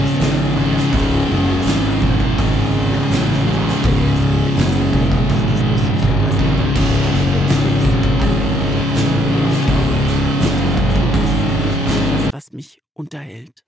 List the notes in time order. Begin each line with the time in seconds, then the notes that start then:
Already playing: C#2 G#2 C#3 G#3 C#4
0.20 G#1, snare, open hi-hat
0.57 C#2 G#2 C#3
0.77 snare
0.92 C#1 C#2 G#2 C#3, kick, open hi-hat
1.30 F#1
1.65 G#1, snare, open hi-hat
2.02 kick
2.20 kick
2.38 G#1, kick, open hi-hat
3.11 A1, snare, open hi-hat
3.47 C#2 G#2 C#3
3.68 snare
3.83 C#1 C#2 G#2 C#3, kick, open hi-hat
4.56 F#1, snare, open hi-hat
4.93 kick
5.12 kick
5.30 G#1, kick
5.48 high tom
5.84 mid tom
6.03 G#1, kick
6.39 C#2 G#2 C#3, kick
6.58 floor tom
6.75 C#1 C#2 G#2 C#3 F#3, kick, open hi-hat, crash
7.13 F#1, snare
7.48 G#1, snare, open hi-hat
7.85 kick
8.03 kick
8.21 G#1, kick, open hi-hat
8.94 A1, snare, open hi-hat
9.31 C#2 G#2 C#3
9.52 snare
9.67 C#1 C#2 G#2 C#3, kick, open hi-hat
10.07 snare
10.40 F#1, snare, open hi-hat
10.77 kick
10.96 kick
11.14 G#1, kick, open hi-hat
11.86 G#1, snare, open hi-hat
12.23 C#2 G#2 C#3